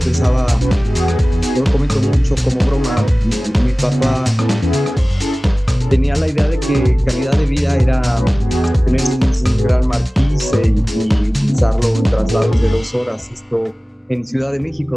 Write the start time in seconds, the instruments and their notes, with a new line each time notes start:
0.01 fingered electric bass E2, open hi-hat, shaker
0.13 analog polysynth C#4 E4 F#4 G#4, closed hi-hat, shaker
0.24 fingered electric bass B2, kick, closed hi-hat, ride, shaker
0.37 closed hi-hat, shaker
0.48 fingered electric bass B1, kick, open hi-hat, shaker
0.60 analog polysynth C#4 E4 F#4 B4, closed hi-hat, shaker
0.71 kick, snare, closed hi-hat, ride, shaker
0.83 fingered electric bass G#2, analog polysynth B3 D#4 F#4 G#4, closed hi-hat, shaker
0.95 fingered electric bass E2, open hi-hat, shaker
1.08 cross-stick, closed hi-hat, shaker
1.19 fingered electric bass E2, kick, closed hi-hat, ride, shaker
1.32 fingered electric bass E2, closed hi-hat, shaker
1.42 analog polysynth B3 D#4 F#4 G#4, open hi-hat, shaker
1.55 closed hi-hat, shaker
1.66 kick, snare, closed hi-hat, ride, shaker
1.79 closed hi-hat, shaker
1.90 fingered electric bass G#2, cross-stick, open hi-hat, shaker
2.02 analog polysynth B3 D#4 F#4 G#4, closed hi-hat, shaker
2.13 fingered electric bass B1, kick, closed hi-hat, ride, shaker
2.26 closed hi-hat, shaker
2.37 fingered electric bass B1, open hi-hat, shaker
2.50 closed hi-hat, shaker
2.60 kick, snare, closed hi-hat, ride, shaker
2.73 analog polysynth B3 D#4 F#4 G#4, closed hi-hat, shaker
2.83 analog polysynth B3 D#4 F#4 C#5, open hi-hat, shaker
2.96 fingered electric bass G#2, analog polysynth B3 D#4 F#4 B4, cross-stick, closed hi-hat, shaker
3.08 fingered electric bass A2, kick, closed hi-hat, ride, shaker
3.21 fingered electric bass A2, closed hi-hat, shaker
3.30 analog polysynth B3 C#4 E4 G#4, open hi-hat, shaker
3.44 closed hi-hat, shaker
3.55 kick, snare, closed hi-hat, ride, shaker
3.68 closed hi-hat, shaker
3.78 fingered electric bass C#3, open hi-hat, shaker
3.91 analog polysynth B3 C#4 E4 F#4, closed hi-hat, shaker
4.02 fingered electric bass A1, open hi-hat, ride, shaker
4.15 closed hi-hat, shaker
4.26 fingered electric bass A2, open hi-hat, shaker
4.38 analog polysynth B3 C#4 E4 A4, cross-stick, closed hi-hat, shaker
4.49 snare, closed hi-hat, ride, shaker
4.62 fingered electric bass E2, analog polysynth B3 C#4 E4 G#4, closed hi-hat, shaker
4.73 fingered electric bass C#3, open hi-hat, shaker
4.86 cross-stick, closed hi-hat, shaker
4.97 fingered electric bass F#2, kick, closed hi-hat, crash, shaker
5.10 fingered electric bass F#2, closed hi-hat, shaker
5.20 analog polysynth C#4 E4 G#4 A4, open hi-hat, shaker
5.33 closed hi-hat, shaker
5.44 kick, snare, closed hi-hat, shaker
5.57 closed hi-hat, shaker
5.68 fingered electric bass B2, kick, cross-stick, open hi-hat, shaker
5.80 analog polysynth C#4 E4 G#4 A4, closed hi-hat, shaker
5.91 fingered electric bass E2, kick, closed hi-hat, shaker
6.04 closed hi-hat, shaker
6.15 fingered electric bass E2, open hi-hat, shaker
6.28 closed hi-hat, shaker
6.38 kick, snare, closed hi-hat, shaker
6.51 analog polysynth C#4 E4 G#4 A4, closed hi-hat, shaker
6.61 analog polysynth C#4 E4 F#4 C#5, open hi-hat, shaker
6.74 fingered electric bass B1, analog polysynth C#4 E4 F#4 B4, cross-stick, closed hi-hat, shaker
6.86 fingered electric bass B1, kick, closed hi-hat, shaker
6.98 fingered electric bass B1, closed hi-hat, shaker
7.09 analog polysynth C#4 E4 F#4 A4, open hi-hat, shaker
7.22 closed hi-hat, shaker
7.32 kick, snare, closed hi-hat, shaker
7.46 closed hi-hat, shaker
7.57 fingered electric bass E2, open hi-hat, shaker
7.69 analog polysynth C#4 E4 F#4 G#4, closed hi-hat, shaker
7.80 fingered electric bass B2, kick, closed hi-hat, shaker
7.93 closed hi-hat, shaker
8.04 fingered electric bass B1, open hi-hat, shaker
8.16 analog polysynth C#4 E4 F#4 B4, closed hi-hat, shaker
8.27 kick, snare, closed hi-hat, shaker
8.39 fingered electric bass G#2, analog polysynth B3 D#4 F#4 G#4, closed hi-hat, shaker
8.51 fingered electric bass E2, open hi-hat, shaker
8.64 cross-stick, closed hi-hat, shaker
8.75 kick, closed hi-hat, shaker
8.87 fingered electric bass E2, closed hi-hat, shaker
8.98 analog polysynth B3 D#4 F#4 G#4, open hi-hat, shaker
9.11 closed hi-hat, shaker
9.21 kick, snare, closed hi-hat, shaker
9.35 closed hi-hat, shaker
9.45 fingered electric bass G#2, kick, cross-stick, open hi-hat, shaker
9.58 analog polysynth B3 D#4 F#4 G#4, closed hi-hat, shaker
9.69 fingered electric bass B1, kick, closed hi-hat, shaker
9.82 closed hi-hat, shaker
9.93 fingered electric bass B1, open hi-hat, shaker
10.06 closed hi-hat, shaker
10.16 kick, snare, closed hi-hat, shaker
10.29 analog polysynth B3 D#4 F#4 G#4, closed hi-hat, shaker
10.40 analog polysynth B3 D#4 F#4 C#5, open hi-hat, shaker
10.53 fingered electric bass G#2, analog polysynth B3 D#4 F#4 B4, cross-stick, closed hi-hat, shaker
10.64 fingered electric bass A2, kick, closed hi-hat, shaker
10.77 fingered electric bass A2, closed hi-hat, shaker
10.87 analog polysynth B3 C#4 E4 G#4, open hi-hat, shaker
11.00 closed hi-hat, shaker
11.11 kick, snare, closed hi-hat, shaker
11.24 closed hi-hat, shaker
11.35 fingered electric bass C#3, open hi-hat, shaker
11.48 analog polysynth B3 C#4 E4 F#4, closed hi-hat, shaker
11.58 fingered electric bass A1, kick, closed hi-hat, shaker
11.71 closed hi-hat, shaker
11.82 fingered electric bass A2, open hi-hat, shaker
11.94 analog polysynth B3 C#4 E4 A4, closed hi-hat, shaker
12.05 kick, snare, closed hi-hat, shaker
12.18 fingered electric bass F#3, analog polysynth B3 C#4 E4 G#4, closed hi-hat, shaker
12.29 fingered electric bass A2, open hi-hat, shaker
12.42 cross-stick, closed hi-hat, shaker
12.52 fingered electric bass F#2, analog polysynth C#4 E4 G#4 A4, kick, crash